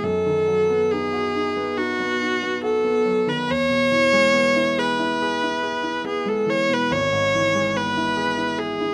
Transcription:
0.03 F#2 A4
0.26 D#3
0.48 F#3
0.70 B3
0.91 D#4 G#4
1.13 F#4
1.35 D#4
1.56 B3
1.77 D#4 F#4
2.00 B3
2.22 D#4
2.43 B3
2.63 F#4 A4
2.84 B3
3.05 F#3
3.27 D#3 B4
3.48 E2 C#5
3.69 B2
3.91 E3
4.13 G#3
4.33 B3
4.56 E4
4.78 G#4 B4
4.99 E4
5.22 G#4
5.43 E4
5.63 G#4
5.83 E4
6.04 B3 G#4
6.25 G#3 A4
6.46 E3 C#5
6.69 B2
6.73 B4
6.91 G#1 C#5
7.12 G#2
7.34 E3
7.55 G#3
7.76 B3 B4
7.97 E4
8.17 G#4
8.38 E4
8.58 G#4
8.81 E4

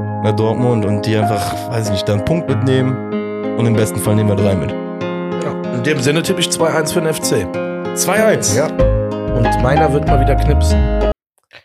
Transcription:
Already playing: G#2 G#3 C4 D#4 G#4 G#5
0.26 G#4
0.58 G#3
0.89 C4
1.21 G#2 F5
1.52 D#4
1.85 G#3 D#5
2.15 C4
2.48 G#2
2.79 G#4
3.12 G#3
3.43 C4
3.74 F3
4.06 D#4
4.38 G#3
4.69 C4
5.01 F3
5.32 G#4
5.64 G#3
5.96 C4
6.27 F3
6.59 D#4
6.92 G#3
7.22 C4
7.54 F3
7.85 G#4
8.17 G#3
8.48 C4
8.79 G#1 G#2 C5
9.11 D#4
9.28 G#1
9.43 G#3 G#5
9.59 D#2
9.76 C4 G5
10.06 G#1 G#2 F5
10.38 D#4
10.54 D#2
10.70 G#3
10.86 G#1
11.01 G#4 D#5

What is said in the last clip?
nach Dortmund und die einfach, weiß ich nicht, da einen Punkt mitnehmen und im besten Fall nehmen wir drei mit. Ja. In dem Sinne tippe ich 2-1 für den FC. 2-1. Ja. Und meiner wird mal wieder knipsen.